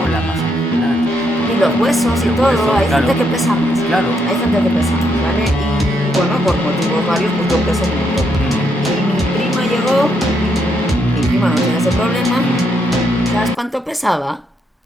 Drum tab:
HH |----------------|----------------|x-x-x-x-x-x-x-x-|x-x-x-x-x-x-x-x-|
SD |----------------|----------------|----o-------o---|----o--o----o---|
BD |----------------|----------------|o-o---o---------|oo----o---------|

HH |x-x-x-x-x-x-x-x-|
SD |----o-------o---|
BD |o-o---o---------|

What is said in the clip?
por la masa muscular. ¿te Y los huesos y, los todo, huesos, hay claro. gente que pesa más. Claro. Hay gente que pesa más, ¿vale? Y bueno, por motivos varios, pues yo peso un montón. Mm, Y mi prima llegó y mi prima no tiene ese problema. mm. ¿Sabes cuánto pesaba?